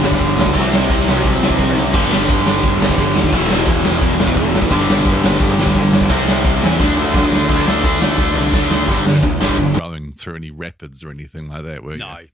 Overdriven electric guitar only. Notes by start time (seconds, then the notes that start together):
Already playing: G2 D3 G3
0.54 C3 G3 C4
1.93 G2 D3 G3
3.33 E2 B2 E3
4.70 G2 D3 G3
6.09 C3 G3 C4
6.80 D3 A3 D4
7.49 D3 A3 D4
7.66 D3 A3 D4
7.84 D3 A3 D4
8.02 D3 A3 D4
8.18 D3 A3 D4
8.36 D3 A3 D4
8.53 D3 A3 D4
8.70 D3 A3 D4
8.88 G2 D3 G3
9.06 G2 D3
9.23 G2 D3
9.40 G2 D3 G3
9.57 G2 D3
9.74 G2 D3